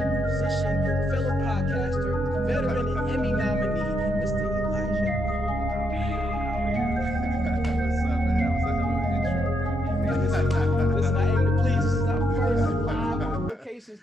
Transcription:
pipe organ
0.01 F#1 F#2 D#5
0.24 A#4
0.46 C#4
0.67 F#3
0.88 C#3 C#5
1.10 A#4
1.30 C#4
1.51 F#3
1.72 F1 F2 B4
1.93 G#4
2.14 D4
2.36 G#3
2.56 F3 G#4
2.78 G#4
2.98 D4 B4
3.19 G#3
3.39 C1 C2 D#5
3.61 G#4
3.82 D#4
4.03 G#3
4.23 C3
4.44 G#4
4.65 D#4
4.86 G#3
5.07 C#1 C#2 F5
5.28 G#4
5.49 C#4
5.71 G#3
5.92 G#2
6.12 G#4
6.34 C#4
6.54 G#3
6.75 D#1 D#2 F#5
6.97 C5
7.16 C4
7.37 F#3
7.58 D#3
7.79 C5
8.00 C4
8.22 F#3
8.40 F1 F2 F5
8.63 G#4
8.84 C#4
9.05 G#3
9.25 F3 C#5
9.46 G#4
9.67 C#4
9.88 G#3
10.09 F#1 F#2 A#4
10.31 F#4
10.52 D#4 A#4
10.74 A#3
10.94 F#3
11.15 F#4
11.37 D#4 C5
11.59 A#3
11.79 G1 G2 A#4
12.02 D#4
12.22 C#4
12.43 A#3 A#4
12.65 G#1 G#2 G#4
12.88 D#4
13.12 C4
13.34 F#3 F#4

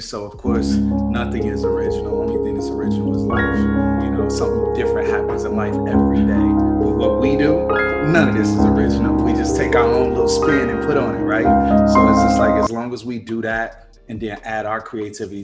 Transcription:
grand piano
0.45 C#2
0.68 G#2
0.91 C#4
1.15 F4
1.40 G#4
1.63 A#4
1.87 G#4
2.11 A#4
2.35 G#4
2.58 F4
2.83 G#2
3.05 C#4
3.30 C#2 C#6 F6
3.37 G#6 A#6
3.54 G#2
3.76 C#4
3.97 F4
4.19 G#4
4.41 A#4
4.63 G#4
4.84 A#4
5.07 G#4
5.29 F4
5.49 G#2
5.72 C#4
5.93 C#2
6.14 G#2
6.36 D#4
6.57 F4
6.80 G#4
7.02 C5
7.24 G#4
7.48 C5
7.69 G#4 D#6 F6
7.76 G#6 C7
7.92 F4
8.15 G#2
8.36 D#4
8.58 C#2
8.81 A#2
9.04 D#4
9.25 F4
9.49 G4
9.73 A#4
9.95 G4
10.19 A#4
10.42 G4 D#6 F6
10.49 G6 A#6
10.67 F4
10.92 A#2
11.19 D#4
11.45 C#2 F5
11.70 G#2 D#5
11.95 C4 C6
12.17 F5
12.39 D#5
12.63 C6

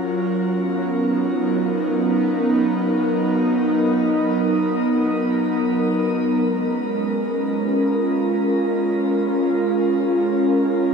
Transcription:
analog synth pad
Already playing: F#3 C#4 F4 A#4
0.53 B3
0.92 D#4
6.43 G#3
6.63 C#4
7.42 F4

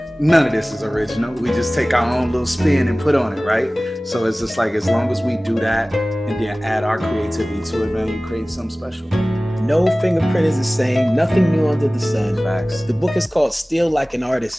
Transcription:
nylon-string guitar
Already playing: E3 G#3 B3 D#5
0.28 C#3 G#3 C#4 E5
1.09 C#5
1.46 E2 G#3 C#4 B4
1.84 A4
2.21 G#4
2.58 F#2 A3 D#4 F#4
2.98 A4
3.37 A4
3.76 B4
4.12 C#5
4.50 D#5
4.83 G2 A#3 C#4
4.87 E5
5.57 C#5
5.91 G#2 G#3 D#4 C5
6.30 G#4
6.65 F#4
7.00 E2 G#3 C#4 E4
7.39 G#4
7.73 A4
8.08 G#4
9.11 A2 F#3 C#4 C#5
9.87 E5
10.20 A2 F#3 C#4 F#5
10.96 E5
11.29 A2 F#3 B3 D#5
12.02 A4
12.37 B4
12.72 C#5
13.07 D#5

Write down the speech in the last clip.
none of this is original. We just take our own little spin and put on it, right? So it's just like as long as we do that and then add our creativity to it, man, you create something special. No fingerprint is the same. Nothing new under the sun. Facts. The book is called Still Like an Artist.